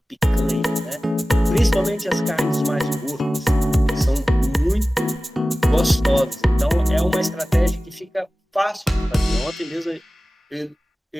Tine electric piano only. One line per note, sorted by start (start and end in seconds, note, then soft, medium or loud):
0.22 0.61 E3 medium
0.22 0.61 A3 medium
0.22 0.61 C#4 medium
0.22 0.61 G#4 loud
0.64 0.77 E3 medium
0.64 0.77 A3 medium
0.64 0.77 C#4 medium
0.64 0.77 G#4 medium
1.03 1.19 E3 medium
1.03 1.19 A3 medium
1.03 1.19 C#4 medium
1.03 1.19 G#4 medium
1.30 1.69 E3 medium
1.30 1.69 A3 medium
1.30 1.69 C#4 medium
1.30 1.69 G#4 loud
1.72 1.85 E3 medium
1.72 1.85 A3 medium
1.72 1.85 C#4 medium
1.72 1.85 G#4 medium
2.11 2.27 E3 medium
2.11 2.27 A3 medium
2.11 2.27 C#4 medium
2.11 2.27 G#4 medium
2.38 2.77 D3 medium
2.38 2.77 A3 medium
2.38 2.77 C#4 medium
2.38 2.77 F#4 loud
2.80 2.93 D3 medium
2.80 2.93 A3 medium
2.80 2.93 C#4 medium
2.80 2.94 F#4 medium
3.19 3.35 D3 medium
3.19 3.35 A3 medium
3.19 3.35 C#4 medium
3.19 3.35 F#4 medium
3.47 3.85 D3 medium
3.47 3.85 A3 medium
3.47 3.85 C#4 medium
3.47 3.85 F#4 loud
3.88 4.01 D3 medium
3.88 4.02 A3 medium
3.88 4.02 C#4 medium
3.88 4.02 F#4 medium
4.28 4.43 D#3 medium
4.28 4.43 A3 medium
4.28 4.43 B3 medium
4.28 4.43 F#4 medium
4.96 5.10 D#3 medium
4.96 5.10 A3 medium
4.96 5.10 B3 medium
4.96 5.10 F#4 medium
5.36 5.51 D#3 medium
5.36 5.51 A3 medium
5.36 5.52 B3 medium
5.36 5.52 F#4 medium
5.63 6.01 D#3 medium
5.63 6.01 A3 medium
5.63 6.01 B3 medium
5.63 6.02 F#4 loud
6.05 6.18 D#3 medium
6.05 6.18 A3 medium
6.05 6.18 B3 medium
6.05 6.18 F#4 medium
6.44 6.59 D#3 medium
6.44 6.60 A3 medium
6.44 6.60 B3 medium
6.44 6.60 F#4 medium
6.71 7.09 E3 medium
6.71 7.09 G#3 medium
6.71 7.10 D#4 medium
6.71 7.10 F#4 loud
7.13 7.26 E3 medium
7.13 7.26 G#3 medium
7.13 7.26 D#4 medium
7.13 7.26 F#4 medium
7.52 7.68 E3 medium
7.52 7.68 G#3 medium
7.52 7.68 D#4 medium
7.52 7.68 F#4 medium
8.87 9.03 E3 medium
8.87 9.03 G#3 medium
8.87 9.04 D#4 medium
8.87 9.04 F#4 medium
9.14 9.35 E3 medium
9.14 9.35 G#3 medium
9.14 9.35 D#4 medium
9.14 9.35 F#4 medium